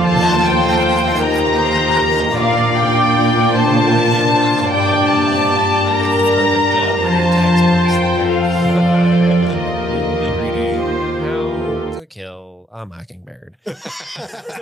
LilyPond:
<<
  \new Staff \with { instrumentName = "Violin section" } { \time 6/8 \key ees \lydian \tempo 4. = 51 a''8 g''4 bes''4. | f''8 g''4 a''4. | g''8 a''4 bes''4. | a''4 g''8 f''8 d''4 |
ees''4. r4. | }
  \new Staff \with { instrumentName = "Viola section" } { \time 6/8 \key ees \lydian c''4. bes'8 c''8 bes'8 | d''4. c''8 bes'8 c''8 | d''4. bes'4. | c''4. a'4. |
bes'4. c''8 bes'8 a'8 | }
  \new Staff \with { instrumentName = "Violin section" } { \time 6/8 \key ees \lydian << { a'4. g'4. | f'2. | g'2. | c''2. |
g'2~ g'8. r16 | } \\ { f'4. ees'4. | d'2.~ | d'2. | f'2.~ |
f'2~ f'8. r16 | } >> }
  \new Staff \with { instrumentName = "Harp" } { \time 6/8 \key ees \lydian <ees f'>8 bes8 f'8 g'8 bes'8 g'8 | bes,8 bes8 d'8 f'8 bes'8 f'8 | g,8 bes4 g'8 bes'8 g'8 | f8 f'4 f'8 f''8 c''8 |
ees8 ees'8 f'8 g'8 ees''8 g'8 | }
  \new Staff \with { instrumentName = "Cello section" } { \clef bass \time 6/8 \key ees \lydian ees,2. | bes,2. | g,2. | f,2. |
ees,2~ ees,8. r16 | }
>>